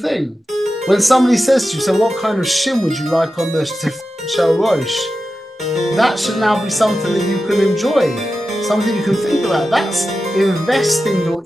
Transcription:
0.49 G#4
0.66 A#4
0.82 C5
1.13 F4
1.63 G4
1.78 G#4
1.94 A#4
2.10 C5
2.43 C#5
2.74 D#5
2.90 F5
3.06 D#5
3.39 C#5
3.69 C5
4.19 A#4
4.34 G#4
4.66 C5
4.82 A#4
4.97 C5
5.60 D#3 A#4
5.76 F3
5.92 G3
6.24 C3 D#5
6.55 D5
6.72 D3
6.87 D#3 C5
7.04 F3
7.20 G3 A#4
7.51 G#3 C5
7.83 A#3
8.01 C4
8.17 A#3 D5
8.32 D#5
8.48 G#3 D5
8.64 C5
8.80 G3 A#4
9.13 G#4
9.29 F3
9.43 D#3 G4
9.75 G3
9.92 F3
10.08 G3 A#4
10.24 C5
10.41 D5
10.56 D#5
10.72 D#3 G#4
10.88 A#4
11.05 C5

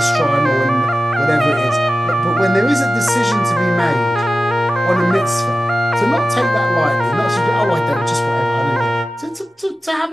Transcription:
Already playing: A#2 F5
0.15 D#5
0.21 D5
0.45 C5
0.69 D5
0.89 D5 F5
1.13 F5 G5
1.41 D#5
1.53 F5
1.57 D#5
1.69 D5 D#5
1.89 D5
2.09 F5
2.13 D5
2.37 F5
3.08 A#4
3.32 D5
3.57 C5
3.80 A#4
4.16 G#4
4.23 A#4
4.27 G#4
4.51 A#4
4.69 D5
4.76 C5
4.96 C5 D5
5.11 F5
5.15 D#5
5.22 D5
5.69 F5
5.93 A#4
6.18 D5
6.42 C5
7.00 A#4
7.13 G#4
7.37 A#4
7.64 C5
7.70 A#4
7.93 G#4 C5
8.02 A#4
8.77 A#4 C5

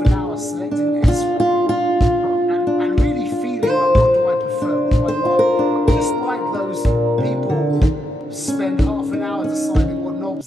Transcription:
Already playing: D4 G#4
0.05 A#2, kick
0.71 D4
1.02 A#2, kick
1.08 F4
1.40 F4
1.69 F4
2.01 A#2, kick
2.67 D4
2.98 A#2, kick
3.32 F4
3.63 C5
3.95 A#2, kick
4.62 D4
4.91 A#2, kick
5.08 C5
5.25 F4
5.39 A#4
5.59 D4
5.88 A#2 A#4, kick
6.54 D4
6.85 A#2, kick
7.18 C3
7.50 D3
7.82 D#3, kick
8.48 C#4
8.79 D#3, kick
9.13 D#4
9.44 C#4
9.75 D#3, kick

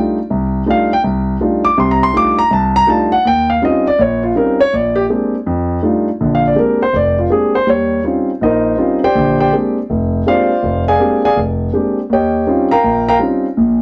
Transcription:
Already playing: G3 A3 D4 D#4 F4
0.30 C2
0.66 G3 A3 D4 D#4 F4
0.71 F5
0.93 G5
1.04 C2
1.41 G3 A3 D4 D#4 F4
1.65 D6
1.77 C2 C3 C6
1.91 A#5
2.03 C6
2.13 G3 A3 D4 D#4 F4 D6
2.39 A#5
2.51 C2 A5
2.76 A#5
2.87 G3 A3 D4 D#4 F4 A5
3.12 F#5
3.25 D#2 G5
3.50 F5
3.62 G3 C4 C#4 D#4 F4 D#5
3.87 D5
3.99 A#1 C#5
4.23 F4
4.35 G3 C4 C#4 D#4 F4 A#4
4.61 C#5
4.73 A#1 D5
4.96 G4
5.10 G#3 A#3 C4 D4 G4
5.47 F2
5.83 G3 A3 D4 D#4 F4
6.21 A#1 D3
6.35 F5
6.48 D5
6.55 G#3 A#3 C4 D4 G4 A#4
6.83 C5
6.93 F1 D5
7.19 F4
7.30 G#3 A#3 C4 D4 G4 G#4
7.55 C5
7.66 D#2 G3 C#5
8.04 G3 C4 C#4 D#4 F4
8.41 A#1 D#4 A#4 C5 D#5
8.78 G3 C4 C#4 D#4 F4
9.04 G4 C5 D5 G5
9.15 A#1 D3
9.40 G4 C5 D5 G5
9.53 G#3 A#3 C4 D4 G4
9.90 F1
10.26 G#3 A#3 C4 D4 F4 G4 C5 D5 F5
10.63 F1
10.88 G#4 D5 F5 G#5
11.00 G#3 A#3 C4 D4 G4
11.25 G#4 D5 F5 G#5
11.36 F1
11.73 G#3 A#3 C4 D4 G4
12.10 D#2 G4 C#5 D#5 G5
12.47 G3 C4 C#4 D#4 F4
12.71 A#4 F5 G5 A#5
12.84 A#1
13.08 A#4 F5 G5 A#5
13.19 G3 C4 C#4 D#4 F4
13.57 A#1 A#2

